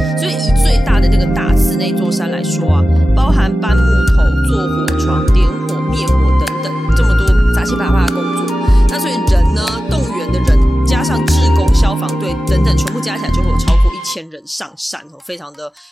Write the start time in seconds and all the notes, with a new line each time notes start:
Already playing: D#3 A#3 C4 D4 A#4 C5 D#5 G5
0.48 E1 G5
0.69 F5
0.86 F1 F3 G#3 C4 D#4 C5 F5
0.91 G4
1.26 F1 F3 G#3 C4 D#4
1.30 G4
1.46 F1 F3 G#3 C4 D#4
1.51 G4
2.68 F2
2.88 D#2
3.08 G#1
3.26 G1 F3 G3 B3 D4 G4 B4
3.31 G4
3.68 B1 F6
4.06 C2 D#3 A#3 C4 D4 A#4 C5 G5, kick, closed hi-hat
4.11 G4
4.46 D#3 A#3 C4 D4 D#6
4.51 A#4
4.66 D#2 D#3 A#3 C4 D4
4.70 D#4
4.77 F4
4.88 D#2 D#6, finger snap, closed hi-hat
5.28 C2 C6, kick, closed hi-hat
5.68 C6, closed hi-hat
5.88 C2
6.08 C2, closed hi-hat
6.47 finger snap, closed hi-hat
6.88 A1 F6
7.26 A#1 F3 A#3 C4 D4 F4 D5 G#5, kick, closed hi-hat
7.31 G#4
7.66 A#1 F3 A#3 C4 D4 D6
7.71 G4
7.86 A#1 F3 A#3 C4 D4
7.91 G4
7.97 G#4
8.08 D6, finger snap, closed hi-hat
8.48 A#5, closed hi-hat
8.68 kick
8.89 A#5, closed hi-hat
9.27 D2, kick, closed hi-hat
9.67 C2, finger snap, closed hi-hat
9.88 C2
10.08 C6
10.28 B1
10.46 C2 D#3 A#3 C4 D4 A#4 C5 G5, kick, closed hi-hat
10.51 G4
10.86 D#3 A#3 C4 D4 A#5
10.90 F4
11.06 D#2 D#3 A#3 C4 D4
11.11 G4
11.28 D#2 A#5, finger snap, closed hi-hat
11.68 C2 C6, kick, closed hi-hat
12.09 closed hi-hat
12.28 C2
12.47 C2, closed hi-hat
12.87 finger snap, closed hi-hat
13.28 E1
13.68 kick, snare